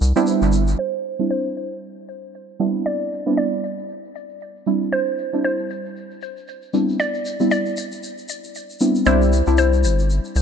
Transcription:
Already playing: synth stab G3 B3 C4 D4 E4
0.01 analog synth bass C2, shaker
0.16 synth stab G3 B3 C4 D4 E4, shaker
0.27 shaker
0.42 analog synth bass G1, shaker
0.52 shaker
0.68 shaker
0.79 synth pluck C5
1.05 shaker
1.19 synth stab G3 C4 D4 E4, shaker
1.30 synth pluck C5, shaker
1.46 shaker
1.57 shaker
1.72 shaker
1.82 shaker
1.97 shaker
2.08 shaker
2.23 shaker
2.34 shaker
2.49 shaker
2.60 synth stab G3 B3 C4 D4 E4, shaker
2.75 shaker
2.85 synth pluck D5, shaker
3.00 shaker
3.12 shaker
3.26 synth stab G3 B3 C4 D4 E4, shaker
3.37 synth pluck D5, shaker
3.52 shaker
3.64 shaker
3.78 shaker
3.89 shaker
4.04 shaker
4.15 shaker
4.29 shaker
4.40 shaker
4.56 shaker
4.66 synth stab G3 C4 D4 E4, shaker
4.81 shaker
4.92 synth pluck C5, shaker
5.07 shaker
5.18 shaker
5.33 synth stab G3 C4 D4 E4, shaker
5.44 synth pluck C5, shaker
5.58 shaker
5.70 shaker
5.85 shaker
5.96 shaker
6.11 shaker
6.22 shaker
6.37 shaker
6.48 shaker
6.62 shaker
6.73 synth stab G3 B3 C4 D4 E4, shaker
6.89 shaker
6.99 synth pluck D5, shaker
7.14 shaker
7.25 shaker
7.40 synth stab G3 B3 C4 D4 E4, shaker
7.51 synth pluck D5, shaker
7.66 shaker
7.77 shaker
7.92 shaker
8.03 shaker
8.18 shaker
8.29 shaker
8.44 shaker
8.55 shaker
8.70 shaker
8.80 synth stab G3 B3 C4 D4 E4, shaker
8.95 shaker
9.06 analog synth bass C2, synth stab G3 C4 D4 E4, synth pluck C5, shaker
9.22 shaker
9.33 shaker
9.47 analog synth bass C2, synth stab G3 C4 D4 E4, shaker
9.58 synth pluck C5, shaker
9.73 shaker
9.84 analog synth bass G1, shaker
9.99 shaker
10.10 shaker
10.24 shaker
10.36 analog synth bass C2, shaker

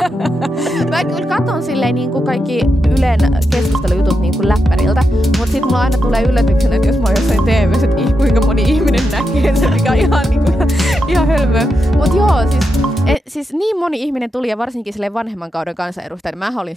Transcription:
Already playing: ambient pad E3 B3 D4 G4 D5
0.11 felt piano G3
0.24 felt piano B2
0.57 felt piano D4
0.69 felt piano E3
0.79 felt piano B2
1.02 felt piano D3
1.38 felt piano B2
1.70 felt piano G3
1.83 felt piano B2
2.16 felt piano D3
2.29 felt piano G3
2.39 felt piano D4
2.61 sub bass D2, felt piano C#3, ambient pad D3, kick
2.70 ambient pad A3
2.82 felt piano D3, ambient pad C#4, kick
2.97 sub bass D2, closed hi-hat
3.07 sub bass D2
3.19 felt piano C#3, kick, closed hi-hat
3.29 sub bass D2
3.42 cabasa
3.52 felt piano A3, snare
3.57 ambient pad F#4
3.65 felt piano C#3, kick, closed hi-hat, cabasa
3.67 closed hi-hat
3.72 sub bass A1, closed hi-hat, high woodblock
3.88 kick, closed hi-hat
3.98 felt piano D4
4.10 felt piano F#3, closed hi-hat, high woodblock
4.20 sub bass D2, felt piano C#3
4.26 ambient pad C#5
4.33 closed hi-hat
4.43 sub bass D2, felt piano D3, kick
4.56 closed hi-hat
4.66 kick
4.79 sub bass D2, felt piano C#3, closed hi-hat, high woodblock
4.89 sub bass D2
5.01 kick, closed hi-hat
5.11 sub bass D2, felt piano A3
5.24 felt piano C#3, closed hi-hat, cabasa
5.34 kick, snare
5.47 closed hi-hat, cabasa
5.49 cabasa
5.51 cabasa
5.53 cabasa
5.55 felt piano D4, cabasa
5.63 high woodblock
5.70 sub bass F#2, felt piano F#3, closed hi-hat
5.80 sub bass A1, felt piano C#3
5.92 closed hi-hat, cabasa
6.02 sub bass D1, felt piano D3, high woodblock
6.15 closed hi-hat
6.25 sub bass A1, ambient pad E3, kick
6.38 felt piano C#3, closed hi-hat
6.48 ambient pad G4, kick
6.60 sub bass A1, closed hi-hat
6.70 sub bass A1, felt piano A3
6.83 felt piano C#3, kick, closed hi-hat
6.93 sub bass A1
7.06 closed hi-hat
7.16 felt piano E4, snare, cabasa
7.29 felt piano G3, kick, closed hi-hat, cabasa
7.31 cabasa
7.34 cabasa
7.36 sub bass E2, felt piano C#3, cabasa, high woodblock
7.51 kick
7.61 felt piano E3
7.74 closed hi-hat, high woodblock
7.84 sub bass A1
7.97 felt piano C#3
8.07 sub bass A1, kick
8.20 closed hi-hat
8.22 closed hi-hat
8.26 felt piano A3, kick, closed hi-hat
8.42 sub bass A1, felt piano C#3, closed hi-hat, high woodblock
8.52 sub bass A1
8.65 kick, closed hi-hat
8.75 sub bass A1, felt piano E4
8.88 felt piano G3, cabasa
8.98 felt piano C#3, kick, snare
9.10 closed hi-hat, cabasa
9.20 felt piano E3, high woodblock
9.27 closed hi-hat
9.33 sub bass C#2
9.43 sub bass G1
9.56 felt piano C#3, closed hi-hat, cabasa
9.58 cabasa
9.60 cabasa
9.62 cabasa
9.64 sub bass A2, cabasa, high woodblock
9.79 closed hi-hat
9.89 sub bass D2, ambient pad D3, felt piano A3, kick
10.01 felt piano C#3, closed hi-hat
10.24 sub bass D2, kick, closed hi-hat
10.34 sub bass D2, felt piano D4
10.47 felt piano F#3, kick, closed hi-hat
10.57 sub bass D2, felt piano C#3
10.69 closed hi-hat, cabasa
10.79 felt piano D3, snare
10.92 ambient pad F#4, kick, closed hi-hat, cabasa
11.02 sub bass A1, high woodblock
11.15 felt piano C#3, kick, closed hi-hat
11.38 closed hi-hat, high woodblock
11.48 sub bass D2, felt piano A3
11.60 felt piano C#3, closed hi-hat
11.70 sub bass D2, kick
11.83 closed hi-hat
11.93 felt piano D4, kick
12.06 sub bass D2, felt piano F#3, closed hi-hat
12.11 high woodblock
12.16 sub bass D2, felt piano C#3
12.29 kick, closed hi-hat
12.39 sub bass D2, felt piano D3
12.51 closed hi-hat
12.61 kick, snare
12.74 felt piano C#3, closed hi-hat, cabasa
12.84 high woodblock
12.97 sub bass F#2, closed hi-hat
13.07 sub bass A1, felt piano A3

